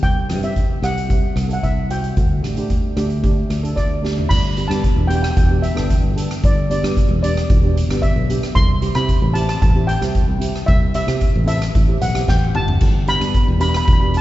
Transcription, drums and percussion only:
0.03 kick medium
0.03 closed hi-hat soft
0.30 cross-stick medium
0.30 closed hi-hat medium
0.43 closed hi-hat medium
0.56 kick medium
0.56 closed hi-hat medium
0.83 cross-stick medium
0.83 closed hi-hat medium
0.98 closed hi-hat medium
1.10 kick medium
1.10 closed hi-hat soft
1.37 cross-stick medium
1.37 closed hi-hat medium
1.51 closed hi-hat medium
1.63 kick medium
1.63 closed hi-hat medium
1.90 closed hi-hat medium
2.04 closed hi-hat medium
2.17 kick medium
2.17 closed hi-hat medium
2.44 cross-stick medium
2.44 closed hi-hat medium
2.57 closed hi-hat medium
2.70 kick medium
2.70 closed hi-hat medium
2.97 cross-stick medium
2.97 closed hi-hat medium
3.10 closed hi-hat medium
3.24 kick medium
3.24 closed hi-hat medium
3.50 cross-stick medium
3.50 closed hi-hat medium
3.65 closed hi-hat medium
3.77 kick medium
3.77 cross-stick medium
3.77 closed hi-hat medium
4.05 snare medium
4.18 floor tom medium
4.30 kick medium
4.30 crash medium
4.57 closed hi-hat medium
4.71 cross-stick medium
4.71 closed hi-hat medium
4.84 kick medium
4.84 closed hi-hat medium
5.10 closed hi-hat medium
5.24 cross-stick medium
5.24 closed hi-hat medium
5.37 kick loud
5.37 closed hi-hat medium
5.63 closed hi-hat medium
5.77 cross-stick medium
5.77 closed hi-hat medium
5.90 kick medium
5.90 closed hi-hat medium
6.17 closed hi-hat medium
6.31 cross-stick medium
6.31 closed hi-hat medium
6.44 kick loud
6.44 closed hi-hat medium
6.71 closed hi-hat medium
6.84 cross-stick medium
6.84 closed hi-hat medium
6.97 kick medium
6.97 closed hi-hat medium
7.24 closed hi-hat medium
7.37 cross-stick medium
7.37 closed hi-hat medium
7.50 kick loud
7.50 closed hi-hat medium
7.77 closed hi-hat medium
7.91 cross-stick medium
7.91 closed hi-hat medium
8.03 kick medium
8.03 closed hi-hat medium
8.30 closed hi-hat medium
8.43 cross-stick medium
8.43 closed hi-hat medium
8.56 kick loud
8.56 closed hi-hat medium
8.82 closed hi-hat medium
8.95 cross-stick medium
8.95 closed hi-hat medium
9.09 kick medium
9.09 closed hi-hat medium
9.35 closed hi-hat medium
9.49 cross-stick medium
9.49 closed hi-hat medium
9.62 kick loud
9.62 closed hi-hat medium
9.89 closed hi-hat medium
10.02 cross-stick medium
10.02 closed hi-hat medium
10.15 kick medium
10.15 closed hi-hat medium
10.41 closed hi-hat medium
10.56 cross-stick medium
10.56 closed hi-hat medium
10.68 kick loud
10.68 closed hi-hat medium
10.94 closed hi-hat medium
11.08 cross-stick medium
11.08 closed hi-hat medium
11.21 kick medium
11.21 closed hi-hat medium
11.48 closed hi-hat medium
11.62 cross-stick medium
11.62 closed hi-hat medium
11.75 kick loud
11.75 closed hi-hat medium
12.01 closed hi-hat medium
12.15 cross-stick medium
12.15 closed hi-hat medium
12.28 kick medium
12.28 snare medium
12.55 mid tom loud
12.68 floor tom medium
12.81 kick loud
12.81 closed hi-hat medium
12.81 crash medium
13.08 closed hi-hat medium
13.21 cross-stick medium
13.21 closed hi-hat medium
13.34 kick medium
13.34 closed hi-hat medium
13.61 closed hi-hat medium
13.74 cross-stick loud
13.74 closed hi-hat medium
13.88 kick loud
13.88 closed hi-hat medium
14.14 closed hi-hat medium

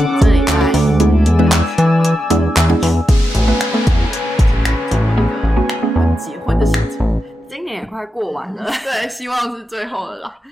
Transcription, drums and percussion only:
0.22 kick medium
0.22 closed hi-hat medium
0.48 clap loud
0.48 closed hi-hat medium
0.74 open hi-hat medium
1.00 closed hi-hat loud
1.26 closed hi-hat medium
1.52 clap loud
1.52 closed hi-hat medium
1.78 closed hi-hat medium
2.05 closed hi-hat loud
2.30 closed hi-hat medium
2.57 clap loud
2.57 closed hi-hat medium
2.83 open hi-hat medium
3.09 kick loud
3.09 closed hi-hat medium
3.35 closed hi-hat medium
3.61 finger snap loud
3.61 closed hi-hat medium
3.87 kick medium
3.87 closed hi-hat medium
4.13 closed hi-hat loud
4.39 kick medium
4.39 closed hi-hat medium
4.65 finger snap loud
4.65 closed hi-hat medium
4.91 closed hi-hat medium
5.70 finger snap loud
6.74 finger snap loud

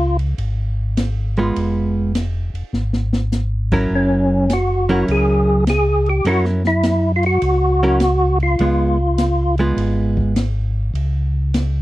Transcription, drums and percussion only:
0.19 ride soft
0.38 ride medium
0.97 snare medium
0.97 hi-hat pedal medium
0.97 ride medium
1.37 ride soft
1.56 ride medium
2.15 snare medium
2.15 hi-hat pedal medium
2.15 ride medium
2.55 ride soft
2.74 snare soft
2.93 snare medium
3.13 snare medium
3.32 snare medium
3.32 hi-hat pedal medium
3.72 kick medium
3.72 crash medium
4.50 snare medium
4.50 hi-hat pedal medium
4.50 ride medium
4.89 ride soft
5.08 ride medium
5.67 snare medium
5.67 hi-hat pedal medium
5.67 ride medium
6.06 ride soft
6.25 ride medium
6.45 snare soft
6.64 snare soft
6.83 snare medium
6.83 hi-hat pedal medium
6.83 ride medium
7.23 ride soft
7.42 ride medium
8.00 snare medium
8.00 hi-hat pedal medium
8.00 ride medium
8.40 ride soft
8.59 ride medium
9.18 snare medium
9.18 hi-hat pedal medium
9.18 ride medium
9.58 ride soft
9.78 ride medium
10.17 kick soft
10.36 snare medium
10.36 hi-hat pedal medium
10.36 ride medium
10.95 ride medium
11.54 snare medium
11.54 hi-hat pedal medium
11.54 ride medium

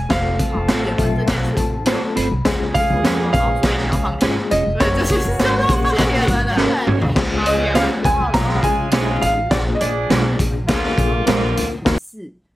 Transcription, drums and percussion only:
0.10 kick loud
0.10 snare loud
0.10 closed hi-hat medium
0.39 kick medium
0.39 closed hi-hat medium
0.68 snare loud
0.68 closed hi-hat medium
0.98 kick medium
0.98 closed hi-hat medium
1.27 kick medium
1.27 snare medium
1.27 closed hi-hat medium
1.57 kick medium
1.57 closed hi-hat medium
1.86 snare loud
1.86 closed hi-hat medium
2.17 closed hi-hat medium
2.45 kick loud
2.45 snare loud
2.45 closed hi-hat medium
2.75 kick medium
2.75 closed hi-hat medium
3.04 snare loud
3.04 closed hi-hat medium
3.34 kick medium
3.34 closed hi-hat medium
3.63 kick medium
3.63 snare medium
3.63 closed hi-hat medium
3.78 snare soft
3.92 kick medium
3.92 closed hi-hat medium
4.20 snare medium
4.20 closed hi-hat medium
4.51 closed hi-hat medium
4.80 kick loud
4.80 snare loud
4.80 closed hi-hat medium
5.09 kick medium
5.09 closed hi-hat medium
5.39 snare medium
5.39 closed hi-hat medium
5.69 kick medium
5.69 closed hi-hat medium
5.98 kick medium
5.98 snare medium
5.98 closed hi-hat medium
6.13 snare soft
6.28 kick medium
6.28 closed hi-hat medium
6.57 snare soft
6.87 mid tom medium
7.02 floor tom medium
7.16 kick loud
7.16 snare loud
7.16 crash medium
7.46 closed hi-hat medium
7.75 snare medium
7.75 closed hi-hat medium
8.04 kick medium
8.04 closed hi-hat medium
8.34 kick medium
8.34 snare medium
8.34 closed hi-hat medium
8.49 snare soft
8.63 kick medium
8.63 closed hi-hat medium
8.91 snare loud
8.91 closed hi-hat loud
9.22 closed hi-hat medium
9.51 kick loud
9.51 snare loud
9.51 closed hi-hat medium
9.81 closed hi-hat medium
10.10 snare loud
10.10 closed hi-hat medium
10.39 kick medium
10.39 closed hi-hat medium
10.68 kick medium
10.68 snare medium
10.68 closed hi-hat medium
10.83 snare soft
10.98 kick medium
10.98 closed hi-hat medium
11.27 snare loud
11.27 closed hi-hat medium
11.57 closed hi-hat medium
11.86 kick loud
11.86 snare loud
11.86 closed hi-hat medium

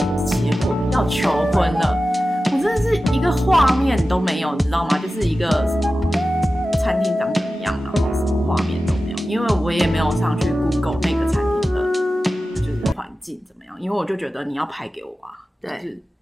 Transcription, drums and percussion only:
0.00 snare medium
0.00 closed hi-hat medium
0.31 snare medium
0.31 shaker soft
0.52 snare medium
0.61 kick loud
0.61 closed hi-hat medium
0.92 closed hi-hat soft
0.92 shaker soft
1.23 snare loud
1.23 closed hi-hat medium
1.53 kick loud
1.53 shaker medium
1.83 kick medium
1.83 closed hi-hat medium
2.14 closed hi-hat medium
2.14 shaker medium
2.45 snare loud
2.45 closed hi-hat medium
2.76 shaker medium
3.06 kick loud
3.06 closed hi-hat medium
3.37 closed hi-hat soft
3.37 shaker soft
3.68 snare loud
3.68 closed hi-hat medium
3.98 kick loud
3.98 shaker medium
4.28 closed hi-hat loud
4.60 kick loud
4.60 closed hi-hat medium
4.60 shaker medium
4.90 snare loud
4.90 closed hi-hat medium
5.21 shaker medium
5.51 kick loud
5.51 closed hi-hat medium
5.82 closed hi-hat soft
5.82 shaker soft
6.13 snare loud
6.13 closed hi-hat medium
6.43 kick loud
6.43 shaker medium
6.73 kick medium
6.73 closed hi-hat medium
7.05 closed hi-hat medium
7.05 shaker medium
7.35 snare loud
7.35 closed hi-hat medium
7.66 shaker medium
7.96 kick loud
7.96 closed hi-hat loud
8.27 shaker soft
8.57 snare loud
8.57 closed hi-hat medium
8.87 kick medium
8.87 snare soft
8.87 shaker medium
9.18 closed hi-hat medium
9.49 kick medium
9.49 closed hi-hat medium
9.49 shaker medium
9.80 snare loud
9.80 closed hi-hat medium
10.11 shaker soft
10.41 kick loud
10.41 closed hi-hat medium
10.72 closed hi-hat soft
10.72 shaker soft
11.03 snare loud
11.03 closed hi-hat medium
11.33 kick medium
11.33 shaker medium
11.63 kick medium
11.63 closed hi-hat medium
11.94 closed hi-hat medium
11.94 shaker medium
12.25 snare loud
12.25 closed hi-hat medium
12.56 shaker soft
12.86 kick loud
12.86 closed hi-hat medium

